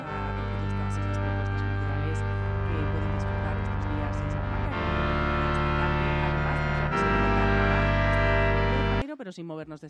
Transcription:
<<
  \new Staff \with { instrumentName = "Pipe organ" } { \time 4/4 \key g \minor \tempo 4 = 53 a'4 g'2 r4 | \key d \minor <d' f' a'>4. f''8 <g' bes' e''>4. d''8 | }
  \new Staff \with { instrumentName = "Pipe organ" } { \time 4/4 \key g \minor << { g,16 <bes d'>16 g16 <bes d'>8 <bes d'>16 d16 <bes d'>16 d,16 <bes d'>16 g16 <bes d'>8 <bes d'>16 d16 <bes d'>16 | \key d \minor <d, f a>2 <g, g bes e'>2 | } \\ { g,,2 d,,2 | d,,2 g,,2 | } >> }
>>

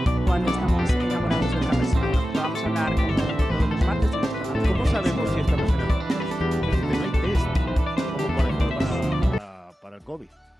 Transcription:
<<
  \new Staff \with { instrumentName = "Clean electric guitar" } { \time 9/8 \key a \minor \tempo 4. = 96 d''16 b'16 c''8 d''16 b'8 g'16 b'16 d''16 d''8 b'16 a'16 c''16 d''16 f''16 a'16 | r16 g'16 c''16 a'16 c''16 b'16 a'16 g'8 c''16 g'16 a'16 c''16 e''16 a'16 b'8 a'16 | b'16 c''16 a'16 d''16 c''16 b'16 g'16 a'16 b'16 c''16 d''16 e''16 e''16 c''8 d''16 e''16 a'16 | r16 g'16 d''16 b'16 d''16 b'16 a'16 g'8 b'16 g'16 a'16 b'16 d''16 a'16 b'8 a'16 |
b'16 c''16 a'16 d''16 c''16 b'16 g'16 a'16 b'16 c''16 d''16 e''16 e''16 c''8 d''16 e''16 a'16 | }
  \new Staff \with { instrumentName = "Clean electric guitar" } { \time 9/8 \key a \minor << { r8 f'8 a'8 c'16 d'8. f'8 d'8 f'4 | <a c' g' c''>8 c'8 g'8 c'8 g'8 d''8 c'8 g'8 c''8 | c''8 c'8 g'8 c'8 g'8 d''8 c'8 g'8 a'16 c''16 | b'8 c'16 d'16 e'16 g'16 d'8 g'8 c''8 d'8 g'8 b'8 |
b'8 d'8 g'8 d'8 g'8 c''2 | } \\ { b,4 b4. f4. b,8 | a,4 a4. e4. a,8 | a,4 a4. e4. a,8 | e4 g4. b,4. e8 |
e4 g4. b,8 e8 f8 g8 | } >> }
  \new Staff \with { instrumentName = "Picked electric bass" } { \clef bass \time 9/8 \key a \minor b,,8 r16 b,,8. f,8 b,8. a,,8 b,,8. b,,16 r16 | a,,8 r4 r16 a,8 a,,8 g,,8 r8 a,,16 a,,8 | e,8 r4 r16 a,8 g,,8 r16 c,16 a,16 g,,8 f,,8 | e,,8 r4 r16 e,8 e,,8 d,8 r8 e,,16 e,,8 |
b,,8 r4 r16 e,8 d,8 r16 g,,16 e,16 d,8 b,,8 | }
  \new DrumStaff \with { instrumentName = "Drums" } \drummode { \time 9/8 <hh bd>8 <hh bd>8 <hh sn>8 <hh bd>8 <hh bd>8 hh8 sn16 sn8 sn16 sn16 sn16 | <hh bd>8 <hh bd sn>8 <hh sn>8 hh8 hh8 <hh bd>8 <hh sn>8 <hh bd>8 <hh bd sn>8 | <hh bd>8 <hh bd>8 <hh sn>8 <hh sn>8 <hh bd>8 <hh bd>8 <hh sn>8 hh8 <hh bd>8 | <hh bd>8 <hh bd>8 <hh sn>8 <hh sn>8 hh8 <hh bd sn>8 <hh sn>8 <hh bd>8 <hh bd>8 |
<hh bd>8 <hh bd>8 <hh sn>8 <hh sn>8 <hh bd>8 <hh bd>8 <hh sn>8 <hh sn>8 <hh bd>8 | }
>>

